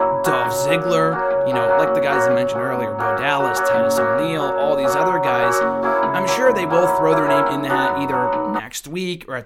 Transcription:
0.00 upright bass F#1
0.24 hammered dulcimer F#3 A#3 C#4 F#4
0.45 upright bass C#2
0.68 hammered dulcimer F#3 A#3 C#4 F#4
0.87 upright bass F#1
1.11 hammered dulcimer F#3 A#3 C#4 F#4
1.30 upright bass C#2
1.51 hammered dulcimer F#3 A#3 C#4 F#4
1.68 hammered dulcimer F#3 A#3 C#4 F#4
1.87 upright bass F#1
2.09 hammered dulcimer F#3 A#3 C#4 F#4
2.31 upright bass C#2
2.53 hammered dulcimer F#3 A#3 C#4 F#4
2.73 upright bass F#1
2.99 hammered dulcimer F#3 A#3 C#4 F#4
3.17 upright bass C#2
3.38 hammered dulcimer F#3 A#3 C#4 F#4
3.55 hammered dulcimer F#3 A#3 C#4 F#4
3.74 upright bass F#1
3.95 hammered dulcimer F#3 A#3 C#4 F#4
4.18 upright bass C#2
4.39 hammered dulcimer F#3 A#3 C#4 F#4
4.60 upright bass F#1
4.83 hammered dulcimer F#3 A#3 C#4 F#4
5.04 upright bass C#2
5.25 hammered dulcimer F#3 A#3 C#4 F#4
5.41 hammered dulcimer F#3 A#3 C#4 F#4
5.61 upright bass F#1
5.83 hammered dulcimer F#3 A#3 C#4 E4
6.03 upright bass C#2
6.27 hammered dulcimer F#3 A#3 C#4 E4
6.46 upright bass F#1
6.69 hammered dulcimer F#3 A#3 C#4 E4
6.89 upright bass C#2
7.10 hammered dulcimer F#3 A#3 C#4 E4
7.26 hammered dulcimer F#3 A#3 C#4 E4
7.46 upright bass B1
7.68 hammered dulcimer F#3 B3 D4 F#4
7.89 upright bass F#2
8.12 hammered dulcimer F#3 B3 D4 F#4
8.33 upright bass B1
8.54 hammered dulcimer F#3 B3 D4 F#4

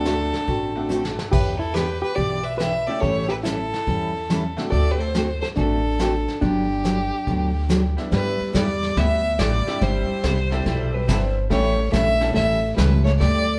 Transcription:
Already playing: upright bass D2, honky-tonk piano A3 C4 D4 F#4, hollow-body jazz guitar D4, fiddle A4
0.05 steel-string acoustic guitar D3 A3 C4 F#4 A4, snare, hi-hat pedal
0.34 snare
0.47 upright bass A1, steel-string acoustic guitar D3 A3 C4 F#4 A4, brush sweep, kick
0.75 honky-tonk piano A3 C4 D4 F#4
0.89 steel-string acoustic guitar D3 A3 C4 F#4 A4, hi-hat pedal
1.05 snare
1.19 snare
1.31 upright bass E2, steel-string acoustic guitar E3 B3 D4 G4, hollow-body jazz guitar G4, fiddle B4, brush sweep, kick, crash
1.59 hollow-body jazz guitar E4, fiddle A4
1.74 steel-string acoustic guitar E3 B3 D4 G4, hollow-body jazz guitar G4, fiddle B4, snare, hi-hat pedal
2.02 hollow-body jazz guitar G4, fiddle B4
2.16 upright bass B1, steel-string acoustic guitar E3 B3 D4 G4, hollow-body jazz guitar G4, fiddle D5, brush sweep, kick
2.43 hollow-body jazz guitar B4, fiddle E5
2.58 steel-string acoustic guitar E3 B3 D4 G4, hollow-body jazz guitar B4, fiddle E5, snare, hi-hat pedal
2.87 honky-tonk piano A3 C#4 E4 G4, hollow-body jazz guitar A4, fiddle D5
3.00 upright bass A1, steel-string acoustic guitar E3 G3 C#4 E4 A4, hollow-body jazz guitar A4, fiddle C#5, brush sweep, kick
3.29 hollow-body jazz guitar G4, fiddle B4
3.43 steel-string acoustic guitar E3 G3 C#4 E4 A4, hollow-body jazz guitar E4, fiddle A4, snare, hi-hat pedal
3.74 snare
3.87 upright bass E2, steel-string acoustic guitar E3 G3 C#4 E4 A4, brush sweep, kick
4.30 steel-string acoustic guitar E3 G3 C#4 E4 A4, snare, hi-hat pedal
4.57 honky-tonk piano A3 C4 D4 F#4, snare
4.70 upright bass D2, steel-string acoustic guitar D3 A3 C4 F#4 A4, hollow-body jazz guitar A4, fiddle D5, brush sweep, kick
4.91 hollow-body jazz guitar G4, fiddle B4
4.99 hollow-body jazz guitar A4, fiddle C5
5.15 steel-string acoustic guitar D3 A3 C4 F#4 A4, snare, hi-hat pedal
5.41 hollow-body jazz guitar A4, fiddle C5, snare
5.56 upright bass A1, steel-string acoustic guitar D3 A3 C4 F#4 A4, hollow-body jazz guitar D4, fiddle A4, brush sweep, kick
5.99 steel-string acoustic guitar D3 A3 C4 F#4 A4, snare, hi-hat pedal
6.28 snare
6.41 upright bass G1, steel-string acoustic guitar D3 F#3 B3 D4 G4, hollow-body jazz guitar D4, fiddle G4, brush sweep, kick
6.84 steel-string acoustic guitar D3 F#3 B3 D4 G4, snare, hi-hat pedal
7.27 upright bass D2, steel-string acoustic guitar D3 F#3 B3 D4 G4, brush sweep, kick
7.69 steel-string acoustic guitar D3 F#3 B3 D4 G4, snare, hi-hat pedal
7.97 honky-tonk piano G3 B3 D4 E4, snare
8.11 upright bass G2, steel-string acoustic guitar G3 B3 E4 G4, hollow-body jazz guitar G3, fiddle B4, brush sweep, kick, snare
8.41 muted upright bass stroke
8.53 upright bass E2, steel-string acoustic guitar G3 B3 E4 G4, hollow-body jazz guitar G3, fiddle D5, kick, snare, hi-hat pedal
8.83 snare
8.96 upright bass D2, steel-string acoustic guitar G3 B3 E4 G4, hollow-body jazz guitar B3, fiddle E5, brush sweep, kick, snare
9.39 upright bass A1, hollow-body jazz guitar G3, steel-string acoustic guitar G3 B3 E4 G4, fiddle D5, kick, snare, hi-hat pedal
9.67 honky-tonk piano G3 C4 D4 E4 G4, muted upright bass stroke, snare
9.81 upright bass G1, steel-string acoustic guitar C3 G3 B3 E4 G4, hollow-body jazz guitar G3, fiddle C5, brush sweep, kick, snare
10.10 muted upright bass stroke
10.24 upright bass C2, steel-string acoustic guitar C3 G3 B3 E4 G4, kick, snare, hi-hat pedal
10.50 honky-tonk piano G3 C4 E4 G4, electric slide guitar A4, snare
10.66 upright bass B1, steel-string acoustic guitar C3 G3 B3 E4 G4, brush sweep, kick, snare
10.94 electric slide guitar B4
11.07 upright bass G1, steel-string acoustic guitar C3 G3 B3 E4 G4, honky-tonk piano G3 B3 C4 E4 A4, electric slide guitar C5, kick, snare, hi-hat pedal
11.50 upright bass A1, steel-string acoustic guitar E3 G3 C#4 E4 A4, honky-tonk piano G3 A3 C#4 E4 G4, hollow-body jazz guitar A3, fiddle C#5, brush sweep, kick, snare
11.92 upright bass A#1, steel-string acoustic guitar E3 G3 C#4 E4 A4, hollow-body jazz guitar A3, fiddle E5, kick, snare, hi-hat pedal
12.21 honky-tonk piano G3 A3 C#4 E4 A4, snare
12.34 upright bass A1, steel-string acoustic guitar E3 G3 C#4 E4 A4, hollow-body jazz guitar A3, fiddle E5, brush sweep, kick, snare
12.76 upright bass C#2, steel-string acoustic guitar E3 G3 C#4 E4 A4, hollow-body jazz guitar G3, fiddle B4, kick, snare, hi-hat pedal
13.04 hollow-body jazz guitar A3, fiddle C#5, snare
13.18 upright bass D2, steel-string acoustic guitar D3 G3 C4 D4 G4, hollow-body jazz guitar A3, fiddle D5, brush sweep, kick, snare

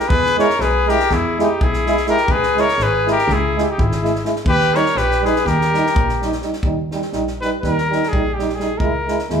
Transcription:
Already playing: trumpet G4
0.08 double bass E2, trumpet G#4 B4, kick
0.26 snare
0.37 euphonium G#3, trombone E4, trumpet A#4 C#5, snare
0.50 snare
0.60 double bass B1, trumpet G#4 B4, snare
0.87 euphonium G#3, trombone E4, trumpet G4 A#4, snare
1.00 snare
1.10 double bass E2, trumpet E4 G#4, kick, snare
1.39 euphonium G#3, trumpet D#4 G4, trombone E4, snare
1.61 double bass B1, trumpet E4 G#4, kick
1.73 snare
1.86 euphonium G#3, trombone E4, snare
1.97 snare
2.06 euphonium G#3, trombone E4, trumpet A#4, snare
2.11 trumpet G4
2.17 snare
2.28 double bass C#2, trumpet G#4 B4, kick
2.43 snare
2.56 euphonium G#3, trombone E4, trumpet C#5, snare
2.61 trumpet A#4
2.68 snare
2.78 double bass G#1, snare
2.83 trumpet G#4 B4
3.06 euphonium G#3, trombone E4, snare
3.10 trumpet G4 A#4
3.18 snare
3.28 double bass C#2, kick, snare
3.32 trumpet E4 G#4
3.56 euphonium G#3, trombone E4, snare
3.62 trumpet E4 G4 G#4
3.70 trumpet D#4 G4
3.78 double bass G#1, trumpet E4 G#4, kick
3.91 snare
4.03 euphonium G#3, trombone E4, snare
4.15 snare
4.25 euphonium G#3, trombone E4, snare
4.36 snare
4.45 double bass D#2, trumpet G4 B4, kick
4.61 snare
4.74 euphonium G3, trombone D#4, trumpet A#4 C#5, snare
4.86 snare
4.95 double bass A#1, trumpet G4 B4, snare
5.11 snare
5.22 euphonium G3, trombone D#4, trumpet G#4, snare
5.26 trumpet B4
5.36 snare
5.45 double bass D#2, trumpet G4 A#4, kick, snare
5.61 snare
5.73 euphonium G3, trombone D#4, snare
5.86 snare
5.96 double bass A#1, kick
6.09 snare
6.22 euphonium G3, trombone D#4, snare
6.32 snare
6.42 euphonium G3, trombone D#4, snare
6.53 snare
6.63 double bass D#2, euphonium G3, trombone D#4, kick
6.91 euphonium G3, trombone D#4, snare
7.02 snare
7.12 double bass A#1, euphonium G3, trombone D#4, snare
7.27 snare
7.41 euphonium G3, trombone D#4, trumpet B4, snare
7.61 double bass D#2, euphonium G3, trombone D#4, trumpet A#4, kick, snare
7.78 snare
7.90 euphonium G3, trombone D#4, snare
8.03 snare
8.09 euphonium G3, trumpet G#4
8.13 double bass A#1, trombone D#4, kick
8.34 euphonium G3, trumpet G4
8.39 trombone D#4, snare
8.49 snare
8.55 euphonium G3, trumpet G#4
8.60 trombone D#4, snare
8.78 double bass C#2, euphonium G#3, trumpet A#4, kick
8.82 trombone E4
9.07 euphonium G#3, trombone E4, snare
9.19 snare
9.28 double bass D#2, euphonium G#3, trombone E4, snare

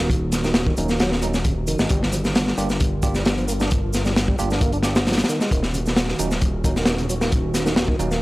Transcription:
Already playing: analog synth bass D#1, ambient pad D#3 C#4 F#4
0.10 kick, closed hi-hat, shaker
0.32 snare, closed hi-hat, shaker
0.44 tonewheel organ D#3, snare, shaker
0.54 snare, closed hi-hat, shaker
0.67 tonewheel organ D#3, kick
0.77 analog synth bass D#1, tine electric piano F#3 A#3 C#4 D#4, closed hi-hat, shaker
0.89 tonewheel organ A#3, snare, shaker
1.00 tonewheel organ F#3, snare, closed hi-hat, shaker
1.12 tonewheel organ A#3, snare
1.22 tine electric piano F#3 A#3 C#4 D#4, tonewheel organ D#4, closed hi-hat, shaker
1.34 tonewheel organ C#4, snare, shaker
1.44 tonewheel organ C#3, kick, closed hi-hat, shaker
1.67 analog synth bass F#1, tonewheel organ D#3, closed hi-hat, shaker
1.79 analog synth bass G#1, tonewheel organ G#3, snare, shaker
1.89 analog synth bass G1, tonewheel organ G3, ambient pad G3 F4 A#4, kick, closed hi-hat, shaker
2.03 snare
2.12 tonewheel organ F3, closed hi-hat, shaker
2.24 snare, shaker
2.35 snare, closed hi-hat, shaker
2.47 snare
2.58 analog synth bass G1, tine electric piano A#3 D4 F4 G4, closed hi-hat, shaker
2.69 snare, shaker
2.80 kick, closed hi-hat, shaker
3.03 tonewheel organ G3, tine electric piano A#3 D4 F4 G4, kick, closed hi-hat, shaker
3.15 tonewheel organ G3, snare, shaker
3.25 tonewheel organ G3, snare, closed hi-hat, shaker
3.37 tonewheel organ F3, closed hi-hat
3.48 tonewheel organ A#3, closed hi-hat, shaker
3.60 tonewheel organ D4, snare, shaker
3.71 kick, closed hi-hat, shaker
3.93 snare, closed hi-hat, shaker
4.05 tonewheel organ G3, snare, shaker
4.16 snare, closed hi-hat, shaker
4.28 tonewheel organ G3, kick
4.39 analog synth bass G1, tine electric piano A#3 D4 F4 G4, closed hi-hat, shaker
4.50 tonewheel organ D4, snare, shaker
4.61 tonewheel organ A#3, kick, closed hi-hat, shaker
4.72 tonewheel organ D4, closed hi-hat
4.83 tine electric piano A#3 D4 F4 G4, tonewheel organ G4, snare, closed hi-hat, shaker
4.95 tonewheel organ F4, snare, shaker
5.06 tonewheel organ F3, snare, closed hi-hat, shaker
5.12 snare, closed hi-hat
5.18 snare, closed hi-hat
5.24 snare, closed hi-hat
5.29 tonewheel organ D#3, ambient pad D#3 C#4 F#4, closed hi-hat, shaker
5.41 tonewheel organ G#3, snare, shaker
5.51 analog synth bass D#1, tonewheel organ D#3, kick, closed hi-hat, shaker
5.63 snare
5.74 tonewheel organ C#3, closed hi-hat, shaker
5.86 snare, shaker
5.96 snare, closed hi-hat, shaker
6.09 snare
6.19 analog synth bass D#1, tine electric piano F#3 A#3 C#4 D#4, closed hi-hat, shaker
6.31 snare, shaker
6.41 kick, closed hi-hat, shaker
6.64 tonewheel organ D#3, tine electric piano F#3 A#3 C#4 D#4, kick, closed hi-hat, shaker
6.76 tonewheel organ D#3, snare, shaker
6.86 tonewheel organ D#3, snare, closed hi-hat, shaker
6.98 tonewheel organ C#3, closed hi-hat
7.09 tonewheel organ F#3, closed hi-hat, shaker
7.21 tonewheel organ A#3, snare, shaker
7.32 kick, closed hi-hat, shaker
7.54 snare, closed hi-hat, shaker
7.66 tonewheel organ D#3, snare, shaker
7.76 snare, closed hi-hat, shaker
7.88 tonewheel organ D#3, kick
7.99 analog synth bass D#1, tine electric piano F#3 A#3 C#4 D#4, closed hi-hat, shaker
8.11 tonewheel organ A#3, snare, shaker

